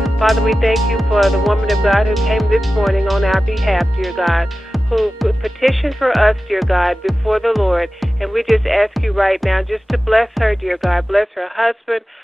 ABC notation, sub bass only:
X:1
M:4/4
L:1/8
Q:"Swing 16ths" 1/4=128
K:Bbdor
V:1 name="Sub bass" clef=bass
z B,,, z B,,, z B,,, z B,,, | z B,,, z B,,, z B,,, z B,,, | z8 | z8 |
z8 | z8 |]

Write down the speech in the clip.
Father, we thank you for the woman of God who came this morning on our behalf, dear God, who petitioned for us, dear God, before the Lord. And we just ask you right now just to bless her, dear God. Bless her husband,